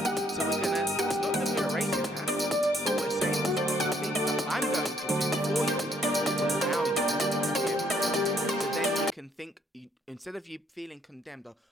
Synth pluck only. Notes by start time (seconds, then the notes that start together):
0.05 F#5
0.40 D#5
0.99 F#5
1.34 F#5
1.57 D5
1.93 C5
2.28 D5
2.86 G5
3.22 D5
3.57 D5
3.80 F#5
4.15 D5
4.62 C5
5.32 D5
5.68 C5
6.03 D5
6.26 D5
6.61 C5
6.97 D5
7.20 D5
7.55 C5
7.90 D5
8.14 D5
8.49 C5
8.84 D5